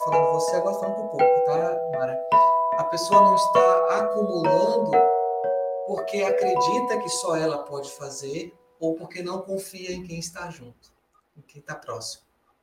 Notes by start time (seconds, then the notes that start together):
Already playing: B4 D#5 E5 B5 C#6
0.12 B4 E5 G#5
0.48 E5
0.83 E5
1.19 B4 G5
1.56 E5
1.93 E5
2.32 E5 B5
2.72 E5
3.12 D#5 E5 B5
3.55 B4 E5 C#6
3.99 E5
4.44 C#5 A#5
4.93 A#4 E5 F#5
5.44 C#5
5.98 E5
6.28 B4
6.42 F#5
6.56 B5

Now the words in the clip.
falando você, agora falando para o público, tá, Mara? A pessoa não está acumulando porque acredita que só ela pode fazer ou porque não confia em quem está junto, em quem está próximo.